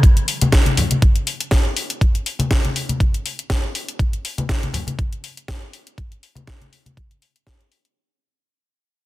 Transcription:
0.03 kick, closed hi-hat
0.17 closed hi-hat
0.28 open hi-hat
0.41 closed hi-hat, high conga
0.52 kick, snare, closed hi-hat
0.66 closed hi-hat, high conga
0.77 open hi-hat, low conga
0.91 closed hi-hat, high conga
1.02 kick, closed hi-hat
1.16 closed hi-hat
1.27 open hi-hat
1.41 closed hi-hat
1.51 kick, snare, closed hi-hat
1.77 open hi-hat
1.90 closed hi-hat
2.01 kick, closed hi-hat
2.15 closed hi-hat
2.26 open hi-hat
2.39 closed hi-hat, high conga
2.51 kick, snare, closed hi-hat
2.65 closed hi-hat, high conga
2.76 open hi-hat
2.89 closed hi-hat, high conga
3.00 kick, closed hi-hat
3.14 closed hi-hat
3.26 open hi-hat
3.39 closed hi-hat
3.50 kick, snare, closed hi-hat
3.75 open hi-hat
3.88 closed hi-hat
3.99 kick, closed hi-hat
4.13 closed hi-hat
4.25 open hi-hat
4.38 closed hi-hat, high conga
4.49 kick, snare, closed hi-hat
4.63 closed hi-hat, high conga
4.74 open hi-hat, low conga
4.87 closed hi-hat, high conga
4.99 kick, closed hi-hat
5.13 closed hi-hat
5.24 open hi-hat
5.37 closed hi-hat
5.48 kick, snare, closed hi-hat
5.73 open hi-hat
5.87 closed hi-hat
5.98 kick, closed hi-hat
6.12 closed hi-hat
6.23 open hi-hat
6.35 closed hi-hat, high conga
6.47 kick, snare, closed hi-hat
6.61 closed hi-hat, high conga
6.73 open hi-hat
6.86 closed hi-hat, high conga
6.97 kick, closed hi-hat
7.11 closed hi-hat
7.22 open hi-hat
7.36 closed hi-hat
7.47 kick, snare, closed hi-hat
7.61 closed hi-hat
7.72 open hi-hat
7.85 closed hi-hat

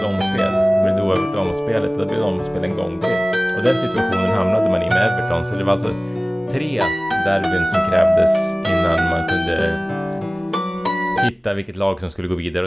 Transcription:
Already playing: G2 G3 B3 B4 E5
0.18 G3 B4 G5
0.38 E5
0.50 F#4
0.83 B3
1.13 D3 E4 D5
1.45 A4
1.76 D4
2.08 F#3 A4
2.38 D3
2.70 E3
3.01 F#3 A#4 E5
3.32 A#4 G5
3.65 E4 E5
3.94 A#3 A#4 G5
4.12 E5
4.27 A#4
4.58 E4
4.88 B2 F#4 D5 F#5
5.21 B4
5.52 D4
5.83 F#3 B4
6.16 F#4
6.47 D4
6.78 E3 G4 B5
7.10 B3 G5
7.41 E4 F#5
7.71 G3 G4 E5
8.04 E4
8.35 D5
8.65 E3 G4 E5
8.97 B3 F#5
9.28 E4 G5
9.58 G3 G4
9.89 D3
10.21 E3
10.53 F#3 B4 D6
10.85 D4 B5
11.16 B4 G5

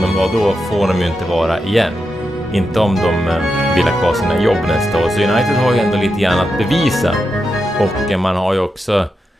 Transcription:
Already playing: D#2 D#3 F#3 B3 F#4 A4 B4 C#6
0.17 A4
0.37 E1 E2 E3 B3 G#4 B4 B5
0.58 G#4 B4
0.70 A#5
0.79 E3 F#3 F#4 A#4 C#5 G#5
1.01 F#4 A#4
1.14 F#5
1.22 D#2 B2 D#3 F#3 F#4 B4 E5
1.32 B2
1.39 B2
1.44 B2 B3
1.54 B2
1.62 B2 F#3 F#4 B4 D#5
1.70 B2
1.77 B2
1.85 B2 F#4
1.92 B2
1.99 B2
2.07 B2 D#3
2.16 B2
2.23 B2
2.31 B2 B3
2.39 B2
2.46 B2
2.53 B2 B4
2.61 B2
2.70 B2
2.75 B2 F#4
2.84 B2
2.95 G#1 G#2 B2 G#3 G#4 G#5
3.17 D#4
3.27 F#2 F#3 F#4 F#5
3.37 C#2 C#3 C#4 B4 C#5 C#6
3.59 F#4
3.79 B1 F#2 B2 B3 B4 B5
4.01 E4
4.10 A#2 A#3 A#4 A#5
4.20 G#1 G#2 G#3 G#4 A#4 G#5
4.42 F#4
4.50 F#2 F#3 F#4 F#5
4.61 G#1 G#2 B2 G#3 G#4 G#5
4.84 D#4
4.92 F#2 F#3 F#4 F#5
5.03 G#1 G#2 G#3 G#4 B4 G#5
5.26 F#4
5.47 F#3
5.67 D#4
5.88 B4
6.10 F#4
6.29 C#2 C#3 A#3 B3 E4 A#4 C#5 A#5 G#6
6.49 C#2 C#3 G#3 B3 C#4 E4 C#5 G#6
6.60 C#3 E3 G#3 B3 G#4 G#5
6.69 C#2 C#3 B3 C#4 E4 C#5 C#6 G#6
6.80 C#3 E3 B3
6.90 C#2 C#3 G#3 A#3 B3 C#4 E4 A#4 C#5 A#5 G#6
7.01 C#3 B3 E4
7.11 G#1 G#2 D#3 G#3 C4 F#4 C5 D#5 C6 G#6
7.22 G#2 F#3 D#4
7.31 G#1 G#2 G#3 D#4 F#4 D#5 G#6
7.41 G#2 D#3 A#3 C4 A#4 A#5
7.51 G#1 G#2 F#3 G#3 D#4 F#4 G#4 D#5 G#5 G#6
7.63 G#2 G#3 F#4
7.72 G#3 F#4 D#5 G#6
7.83 G#2 F#3 D#4 F#4 F#5
7.93 C#2 C#3 G#3 E4 G#4 C#5 G#5 G#6

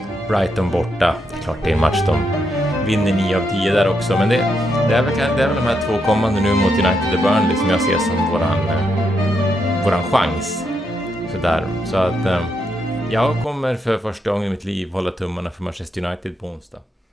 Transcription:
0.08 A#1 F3 D4 F4 D5 F5
0.29 D4 F4
0.50 D4 F4
0.69 A#1 D4 F4 G5
0.90 D4 F4 F5
1.12 D4 F4 D#5
1.31 D#2 D#3 D#4 D#5
1.63 G2 G3 G4 G5
1.73 G#2 G#3 G#4 G#5
1.92 G2 G3 G4 G5
2.11 F2 F3 F4 F5
2.32 D#2 D#3 D#4 D#5
2.51 D2 D3 D4 D5
2.71 C2 C3 C4 C5
2.91 D#2 D#3 D#4 D#5
3.11 F2 F3 F4 F5
3.70 A#1 D3 F3 A#3 D4 D5
4.00 F3 F4 F5
4.09 G3 G4 G5
4.29 F3 F4 F5
4.49 D#3 D#4 D#5
4.68 D3 D4 D5
4.88 D#2 C3 G3 C4 C5
5.08 A#2 A#3 A#4
5.27 D3 D4 D5
5.46 D#3 D#4 D#5
6.04 G3 A#3 C4 G4 G5
6.34 A#3 A#4 A#5
6.43 C4 C5 C6
6.62 A#3 A#4 A#5
6.81 A3 A4 A5
7.00 G3 G4 G5
7.20 F2 A3 A4 A5
7.49 C4 C5 C6
7.59 D4 D5 D6
7.78 C4 C5 C6
7.97 A#3 A#4 A#5
8.17 A3 A4 A5
8.37 G2 D3 G3 A#3 D4 D5
8.67 F3 F4 F5
8.77 G3 G4 G5
8.96 F3 F4 F5
9.17 D#3 D#4 D#5
9.38 D3 D4 D5
9.59 F2 F3 A3 C4 F4 F5
10.22 F3 A3 F4 F5
10.55 C4
10.64 D#3 D4 D#4 D#5
10.85 A#1 F3 D4 F4 F5
11.05 A#3 F4
11.25 D3 F3 D4 D5
11.44 A#1 G3 A#3 F4 G4 G5
11.64 F3 D4 F4 F5
11.83 G3 A#3 F4 G4 G5
11.93 A3 A4 A5
12.02 A#1 G3 C4 D#4 G4 G5
12.23 A3 F4
12.42 C4 D#4
12.61 A#1 F3 A3 F4 F5
12.81 C4 D#4
13.00 D#3 A3 D#4 F4 D#5
13.13 G5
13.20 A#1 F3 D4 F4 F5
13.40 A#3 F4

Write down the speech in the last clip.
Brighton borta, det är klart det är en match de vinner 9 av 10 där också, men det, det, är väl, det är väl de här två kommande nu mot United och Burnley som jag ser som våran, eh, våran chans. Så där, så att eh, jag kommer för första gången i mitt liv hålla tummarna för Manchester United på onsdag.